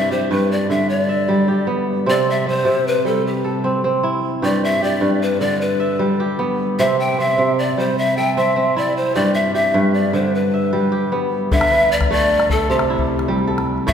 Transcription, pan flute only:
0.00 0.13 E5 medium
0.12 0.31 C5 medium
0.31 0.53 B4 medium
0.52 0.70 D5 medium
0.70 0.91 E5 medium
0.89 1.01 C#5 medium
1.01 1.68 D5 medium
2.10 2.32 D5 medium
2.30 2.48 E5 medium
2.49 2.89 C5 medium
2.88 3.08 B4 medium
3.06 3.26 A4 medium
3.27 3.81 G4 medium
4.44 4.62 D5 medium
4.65 4.85 E5 medium
4.84 5.24 D5 medium
5.22 5.42 B4 medium
5.41 5.63 D5 medium
5.61 6.20 B4 medium
6.79 7.01 E5 medium
7.00 7.21 G5 medium
7.20 7.58 E5 medium
7.59 7.81 D5 medium
7.79 8.00 C5 medium
7.98 8.19 E5 medium
8.17 8.37 G5 medium
8.37 8.79 E5 medium
8.78 8.96 D5 medium
8.97 9.17 C5 medium
9.15 9.34 D5 medium
9.34 9.53 E5 medium
9.55 9.91 E5 medium
9.94 10.15 D5 medium
10.14 10.36 C5 medium
10.35 11.13 B4 medium
11.53 11.93 E5 loud
11.92 12.11 D5 medium
12.11 12.52 D5 medium
12.51 12.70 A4 medium
12.70 13.45 G4 medium
13.88 13.93 E5 loud

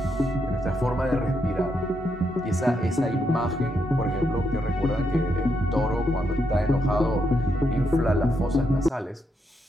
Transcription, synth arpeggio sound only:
0.04 0.18 F#2 medium
0.20 0.29 C#3 medium
0.35 0.41 C#3 medium
0.51 0.60 F#2 medium
0.66 0.75 F#2 medium
0.81 0.91 B2 loud
0.97 1.11 F#2 medium
1.12 1.22 C#3 loud
1.28 1.33 C#3 medium
1.43 1.53 F#2 medium
1.59 1.64 F#3 medium
1.74 1.88 F#2 medium
1.90 1.95 F#3 medium
2.05 2.14 F#3 medium
2.21 2.26 F#2 medium
2.36 2.42 F#3 medium
2.51 2.61 F#2 medium
2.67 2.76 B2 loud
2.82 2.96 F#2 medium
2.98 3.07 C#3 loud
3.13 3.19 C#3 medium
3.29 3.38 E3 loud
3.44 3.54 F#2 medium
3.60 3.69 B2 medium
3.75 3.89 F#2 medium
3.91 4.00 C#3 medium
4.06 4.12 C#3 medium
4.22 4.31 E3 medium
4.37 4.46 F#2 medium
4.53 4.62 B2 loud
4.68 4.82 F#2 medium
4.83 4.93 C#3 medium
4.99 5.05 C#3 medium
5.14 5.24 E3 medium
5.30 5.39 F#2 medium
5.45 5.55 B2 medium
5.61 5.75 F#2 medium
5.76 5.86 C#3 loud
5.92 5.97 C#3 medium
6.07 6.17 E3 medium
6.23 6.32 F#2 medium
6.38 6.47 B2 loud
6.54 6.68 F#2 medium
6.69 6.78 C#3 loud
6.84 6.90 C#3 medium
7.00 7.09 E3 loud
7.15 7.25 F#2 medium
7.31 7.40 B2 loud
7.46 7.60 F#2 medium
7.62 7.71 C#3 loud
7.77 7.83 C#3 medium
7.93 8.02 E3 loud
8.08 8.18 F#2 medium
8.24 8.33 B2 loud
8.39 8.53 F#2 medium
8.55 8.64 C#3 loud
8.70 8.76 C#3 medium

